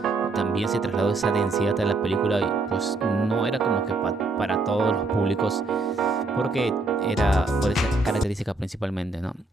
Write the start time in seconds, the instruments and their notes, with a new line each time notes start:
0.04 tine electric piano G#3 B3 F4 G#4 C#5
0.34 tine electric piano G#3 B3 F4 G#4 B4
0.63 tine electric piano G#3 B3 F4 G#4 A#4
0.93 tine electric piano G#3 B3 F4 G#4 B4
1.23 tine electric piano G#3 B3 F4 G#4 B4
1.53 tine electric piano G#3 B3 F4 G#4 B4
1.82 tine electric piano G#3 B3 F4 G#4 B4
2.12 tine electric piano G#3 B3 F4 G#4 B4
2.42 tine electric piano A#3 C#4 D#4 F#4 A#4
2.71 tine electric piano A#3 C#4 D#4 F#4 A#4
3.01 tine electric piano A#3 C#4 D#4 F#4 C#5
3.31 tine electric piano A#3 C#4 D#4 F#4 A#4
3.60 tine electric piano A#3 C#4 D#4 F#4 A#4
3.90 tine electric piano A#3 C#4 D#4 F#4 A#4
4.20 tine electric piano A#3 C#4 D#4 F#4 A#4
4.50 tine electric piano A#3 C#4 D#4 F#4 G#4
4.79 tine electric piano A#3 C#4 D#4 F#4 A#4
5.09 tine electric piano A#3 C#4 D#4 F#4 A#4
5.39 tine electric piano A#3 C#4 D#4 F#4 A#4
5.68 tine electric piano A#3 C#4 D#4 F#4 A#4
5.98 tine electric piano A#3 C#4 D#4 F#4 A#4
6.28 tine electric piano A#3 C#4 D#4 F#4 A#4
6.58 tine electric piano A#3 C#4 D#4 F#4 G#4
6.87 tine electric piano A#3 C#4 D#4 F#4 A#4
7.17 analog synth bass C#2, tine electric piano B3 C#4 F4 G#4 B4, kick, shaker
7.32 closed hi-hat, shaker
7.47 analog synth bass C#2, tine electric piano B3 C#4 F4 G#4 B4, open hi-hat, shaker
7.62 closed hi-hat, shaker
7.76 tine electric piano B3 C#4 F4 G#4 B4, kick, clap, shaker
7.91 analog synth bass B1, closed hi-hat, shaker
8.06 tine electric piano B3 C#4 F4 G#4 A#4, open hi-hat, shaker